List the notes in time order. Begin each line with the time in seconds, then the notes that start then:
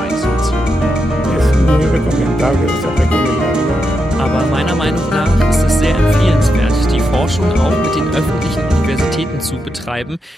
Already playing: D4
0.09 D#3 D#4 D#5, high conga, claves, maracas
0.23 A#1 G3 F#4 G4 A#4, high conga, maracas
0.38 G4, high conga, maracas
0.52 G3 F4 G4 A#4, high conga, maracas
0.66 F1 D#4, high conga, claves, maracas
0.80 D#3 D4 D#4 D#5, high conga, maracas
0.95 D#4, high conga, claves, maracas
1.10 D#3 D4 D#4 D#5, high conga, maracas
1.24 D#3 C4 D#4 D#5, high conga, maracas
1.38 C2 G#3 A#3 G#4 C5, high conga, maracas
1.53 G#3, high conga, low conga, claves, maracas
1.67 D#3 C4 D#4 D#5, high conga, maracas
1.81 A#1 G#3 G#4 C5, high conga, maracas
1.96 high conga, claves, maracas
2.10 D3 D4 D5, high conga, maracas
2.25 F3 F4 G#4, high conga, maracas
2.39 D3 D4 D5, high conga, claves, maracas
2.53 F2 F3 F4 G#4, high conga, maracas
2.67 G#4, high conga, maracas
2.82 F3 C4 F4 G#4, high conga, maracas
2.96 D#2 F4, high conga, claves, maracas
3.11 D#3 D#4 G#4 D#5, high conga, maracas
3.25 G4, high conga, claves, maracas
3.40 D#3 D#4 F4 D#5, high conga, maracas
3.54 D#3 D#4 D#5, high conga, maracas
3.68 A#1 G3 C#4 G4 A#4, high conga, maracas
3.83 D4, high conga, low conga, claves, maracas
3.97 D#3 F3 D#4 D#5, high conga, maracas
4.11 D#2 G3 A#3 G4 A#4, high conga, maracas
4.25 D#4, high conga, claves, maracas
4.40 D#3 D4 D#4 D#5, high conga, maracas
4.54 G3 C4 G4 A#4, high conga, maracas
4.68 D#3 B3 D#4 D#5, high conga, claves, maracas
4.82 A#1 G3 A#3 G4 A#4, high conga, maracas
4.97 C4, high conga, maracas
5.11 G3 G4 A#4, high conga, maracas
5.26 F1, high conga, claves, maracas
5.40 D#3 D#4 F4 D#5, high conga, maracas
5.54 D#4, claves, maracas
5.68 D#3 G3 D#4 D#5, high conga, maracas
5.83 D#3 C4 D#4 D#5, high conga, maracas
5.97 G#1 G#3 D#4 G#4 C5, high conga, maracas
6.12 D4, high conga, low conga, claves, maracas
6.26 D#3 D#4 D#5, high conga, maracas
6.41 A#1 G#3 G#4 C5, high conga, maracas
6.55 high conga, claves, maracas
6.69 D3 D4 D5, high conga, maracas
6.84 F3 F4 G#4, high conga, maracas
6.98 D3 D4 D5, high conga, claves, maracas
7.12 F2 F3 F4 G#4, high conga, maracas
7.27 high conga, maracas
7.41 F3 G#3 F4 G#4, high conga, maracas
7.55 D#2 C4, high conga, claves, maracas
7.70 D#3 D#4 G4 D#5, high conga, maracas
7.84 claves, maracas
7.98 D#3 D#4 D#5, high conga, maracas
8.12 D#3 D#4 D#5, high conga, maracas
8.27 A#1 G3 G4 A#4, high conga, maracas
8.41 high conga, low conga, claves, maracas
8.56 D#3 D#4 D#5, high conga, maracas
8.70 D#2 G3 G4 A#4, high conga, maracas
8.84 high conga, claves, maracas
8.99 D#2 D#3 A#3 D#4 F4 G4 A#4, low conga, claves, maracas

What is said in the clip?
einzubeziehen. Es muy recomendable, o sea, recomendaría aber meiner Meinung nach ist es sehr empfehlenswert, die Forschung auch mit den öffentlichen Universitäten zu betreiben,